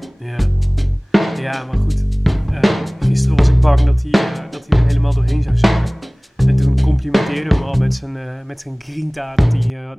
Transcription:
0.02 closed hi-hat soft
0.02 shaker soft
0.39 0.92 F#1 medium
0.39 shaker medium
0.62 shaker soft
0.78 closed hi-hat medium
0.78 shaker soft
1.14 snare loud
1.14 shaker medium
1.35 shaker soft
1.53 closed hi-hat medium
1.53 shaker soft
1.73 2.40 G1 medium
1.90 shaker medium
2.12 shaker soft
2.26 kick medium
2.26 closed hi-hat medium
2.26 shaker soft
2.48 2.62 G1 medium
2.63 snare loud
2.63 shaker medium
2.86 shaker medium
3.02 3.35 C2 medium
3.02 closed hi-hat soft
3.02 shaker soft
3.23 shaker soft
3.39 3.92 B1 loud
3.39 kick loud
3.39 shaker medium
3.62 shaker soft
3.78 closed hi-hat medium
3.78 shaker soft
4.14 snare loud
4.14 shaker medium
4.35 shaker soft
4.53 closed hi-hat medium
4.53 shaker soft
4.72 5.40 A#1 loud
4.72 kick loud
4.90 shaker medium
5.11 shaker soft
5.28 closed hi-hat medium
5.28 shaker soft
5.48 5.82 A#1 medium
5.64 snare loud
5.64 shaker medium
5.86 shaker medium
6.02 closed hi-hat medium
6.02 shaker soft
6.23 shaker soft
6.39 6.92 C2 loud
6.39 shaker medium
6.62 shaker soft
6.78 closed hi-hat medium
6.78 shaker soft
7.14 snare loud
7.14 shaker medium
7.36 shaker soft
7.51 kick medium
7.51 closed hi-hat medium
7.51 shaker soft
7.73 7.87 C2 medium
7.73 shaker soft
9.39 9.70 A#1 medium
9.39 kick loud
9.39 shaker medium
9.62 shaker soft

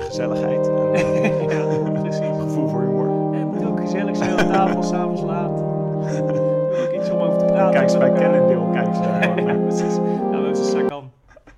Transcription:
0.11 3.49 D#3 soft
0.11 1.79 G3 soft
0.11 1.79 D#4 soft
0.11 1.41 C5 medium
1.40 1.85 A#4 medium
1.81 2.67 G3 soft
1.81 2.67 D#4 soft
1.81 2.71 D#4 medium
2.69 3.54 G3 soft
2.69 3.54 D#4 soft
2.69 3.53 G4 medium
3.52 5.15 F3 medium
3.52 5.20 G#3 medium
3.52 5.00 D4 medium
3.52 5.78 F4 medium
5.17 6.65 D#3 soft
5.17 6.68 G3 soft
5.17 6.12 D#4 soft
6.11 6.68 D4 soft
6.11 6.97 C5 medium
6.94 10.14 F3 medium
6.94 8.52 G#3 medium
6.94 8.52 C4 medium
6.94 8.19 D5 medium
8.17 8.57 C5 medium
8.55 9.35 G#3 soft
8.55 9.34 C4 medium
8.55 9.39 F4 medium
9.35 10.21 G#3 soft
9.35 10.16 C4 soft
9.35 10.21 G#4 medium
10.16 10.89 G3 medium
10.16 10.89 A#3 medium
10.16 10.89 C4 medium
10.16 10.89 G4 medium

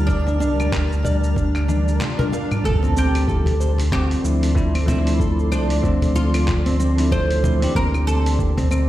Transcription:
0.00 0.42 D2 medium
0.00 2.60 G3 medium
0.00 2.61 D4 medium
0.00 2.60 A#4 medium
0.00 2.60 A5 medium
0.00 2.66 F6 medium
0.07 1.95 D4 medium
0.07 kick medium
0.07 shaker soft
0.27 0.39 D4 medium
0.27 cajon slap medium
0.27 shaker soft
0.40 0.60 C2 medium
0.40 0.71 D4 loud
0.40 shaker medium
0.59 2.00 D2 loud
0.59 cajon slap medium
0.59 claves medium
0.59 shaker soft
0.72 0.90 A#4 medium
0.72 kick loud
0.72 clap medium
0.72 shaker soft
0.92 shaker soft
1.04 1.15 D5 medium
1.04 cajon bass medium
1.04 shaker medium
1.24 shaker soft
1.36 1.53 D4 medium
1.36 kick medium
1.36 swell medium
1.36 shaker soft
1.55 clap soft
1.55 claves medium
1.55 shaker soft
1.68 1.86 D4 medium
1.68 high tom medium
1.68 shaker medium
1.88 shaker soft
2.01 2.65 F4 medium
2.01 clap loud
2.01 mid tom medium
2.01 shaker soft
2.19 2.32 A#4 loud
2.19 cajon bass medium
2.19 mid tom medium
2.19 shaker soft
2.32 2.49 F5 loud
2.32 cajon slap medium
2.32 shaker medium
2.51 cajon slap medium
2.51 mid tom medium
2.51 claves medium
2.51 shaker soft
2.64 4.16 D2 loud
2.64 7.71 A4 medium
2.64 2.95 A4 loud
2.64 7.71 D5 medium
2.64 7.71 C6 medium
2.64 kick loud
2.64 impact medium
2.64 shaker soft
2.83 2.95 C4 medium
2.83 cajon slap medium
2.83 shaker soft
2.97 3.27 C4 loud
2.97 3.89 G4 loud
2.97 shaker medium
3.15 open hi-hat medium
3.15 claves medium
3.15 shaker soft
3.27 3.45 F3 medium
3.27 3.45 A3 medium
3.27 3.46 C4 medium
3.27 3.46 D4 medium
3.27 3.46 E4 medium
3.27 3.46 A4 medium
3.27 kick loud
3.27 shaker soft
3.46 cajon bass medium
3.46 cajon slap medium
3.46 open hi-hat soft
3.46 shaker soft
3.60 3.71 C5 medium
3.60 shaker medium
3.78 cajon slap medium
3.78 open hi-hat medium
3.78 shaker soft
3.92 4.54 C4 medium
3.92 4.84 F4 loud
3.92 kick loud
3.92 clap medium
3.92 claves medium
3.92 shaker soft
4.11 open hi-hat soft
4.11 shaker soft
4.23 5.54 D2 medium
4.23 4.49 F3 medium
4.23 4.49 A3 medium
4.23 4.49 C4 medium
4.23 4.49 D4 medium
4.23 4.50 E4 medium
4.23 shaker medium
4.43 cajon slap soft
4.43 open hi-hat medium
4.43 shaker soft
4.55 4.73 F3 medium
4.55 4.73 A3 medium
4.55 4.73 C4 medium
4.55 4.73 D4 medium
4.55 4.73 E4 loud
4.55 kick loud
4.55 shaker soft
4.75 4.87 C4 medium
4.75 open hi-hat soft
4.75 claves medium
4.75 shaker soft
4.86 5.79 F3 loud
4.86 5.80 A3 medium
4.86 5.80 C4 medium
4.86 5.18 C4 loud
4.86 5.81 D4 medium
4.86 5.48 E4 loud
4.86 5.81 E4 loud
4.86 cajon bass medium
4.86 cajon slap medium
4.86 shaker medium
5.07 open hi-hat medium
5.07 shaker soft
5.20 5.37 A4 medium
5.20 kick loud
5.20 shaker soft
5.39 shaker soft
5.52 5.71 C2 medium
5.52 6.12 D4 loud
5.52 5.62 C5 medium
5.52 claves medium
5.52 shaker medium
5.70 7.67 D2 medium
5.70 open hi-hat medium
5.70 shaker soft
5.83 6.93 F3 medium
5.83 6.93 A3 medium
5.83 6.46 C4 medium
5.83 6.94 C4 medium
5.83 6.94 D4 medium
5.83 6.95 F4 loud
5.83 kick loud
5.83 shaker soft
6.02 cajon bass medium
6.02 cajon slap medium
6.02 open hi-hat soft
6.02 shaker soft
6.16 7.12 F4 loud
6.16 shaker medium
6.34 cajon slap medium
6.34 open hi-hat medium
6.34 claves medium
6.34 shaker soft
6.48 kick loud
6.48 cajon bass medium
6.48 clap medium
6.48 shaker soft
6.66 6.78 C4 medium
6.66 open hi-hat soft
6.66 shaker soft
6.79 7.10 C4 loud
6.79 shaker medium
6.97 7.40 F3 medium
6.97 7.40 A3 medium
6.97 7.40 C4 medium
6.97 7.40 D4 medium
6.97 7.41 E4 medium
6.97 open hi-hat medium
6.97 shaker soft
7.11 7.29 A4 medium
7.11 7.72 C5 loud
7.11 kick loud
7.11 claves medium
7.11 shaker soft
7.31 open hi-hat soft
7.31 shaker soft
7.43 7.57 F3 medium
7.43 7.57 A3 medium
7.43 7.58 C4 medium
7.43 7.58 D4 medium
7.43 7.58 E4 medium
7.43 7.54 C5 medium
7.43 cajon bass loud
7.43 shaker medium
7.60 8.35 E3 medium
7.60 8.35 A#3 medium
7.60 8.36 C4 medium
7.60 8.36 D4 medium
7.60 8.37 G4 loud
7.60 cajon slap medium
7.60 open hi-hat medium
7.60 shaker soft
7.74 8.88 D2 loud
7.74 8.38 C4 medium
7.74 8.88 G4 medium
7.74 8.07 A#4 loud
7.74 8.88 C5 medium
7.74 8.88 E5 medium
7.74 kick loud
7.74 shaker soft
7.94 cajon slap medium
7.94 claves medium
7.94 shaker soft
8.07 8.88 A4 loud
8.07 shaker medium
8.26 open hi-hat medium
8.26 shaker soft
8.38 8.56 E3 medium
8.38 8.56 A#3 medium
8.38 8.56 C4 medium
8.38 8.57 D4 medium
8.38 8.57 G4 medium
8.38 kick loud
8.38 shaker soft
8.57 8.70 C4 medium
8.57 cajon bass medium
8.57 cajon slap medium
8.57 open hi-hat soft
8.57 shaker soft
8.71 8.88 C4 loud
8.71 claves medium
8.71 shaker medium

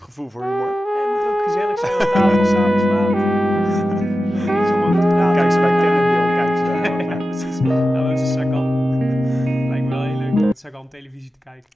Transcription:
0.40 0.87 G4 medium
0.85 1.75 G#4 medium
1.77 3.15 B4 loud
2.15 4.91 G2 medium
2.15 4.86 G3 medium
2.15 4.87 F4 medium
2.20 4.88 G#3 medium
2.20 3.10 D#4 medium
2.20 4.89 B4 medium
2.25 4.90 D#5 medium
2.64 4.00 B3 soft
3.10 4.47 D#4 medium
3.10 4.03 G4 medium
3.56 4.92 F3 medium
4.01 5.01 B3 medium
4.47 5.38 D#4 medium
4.47 4.90 G#4 medium
4.88 7.58 F3 medium
4.88 7.60 C4 medium
4.92 7.65 F3 medium
4.92 5.82 G#4 medium
4.92 7.62 G#4 medium
4.92 7.16 G#4 loud
4.98 7.63 D#5 medium
5.38 6.74 D#4 medium
5.84 7.19 G#4 medium
6.29 9.01 C4 medium
6.74 8.10 D#4 medium
7.20 7.65 G#4 medium
7.60 10.31 C3 medium
7.60 10.33 C4 medium
7.65 10.37 C3 medium
7.65 8.56 G4 medium
7.65 10.34 A#4 medium
7.70 10.36 D#5 medium
8.11 9.46 D#4 soft
8.56 9.91 G4 medium
9.01 10.52 A#3 medium
9.47 10.52 D#4 soft
9.92 10.37 G4 medium
10.33 10.52 G#3 medium
10.33 10.52 D#4 medium
10.37 10.52 A#4 medium
10.43 10.52 C5 medium

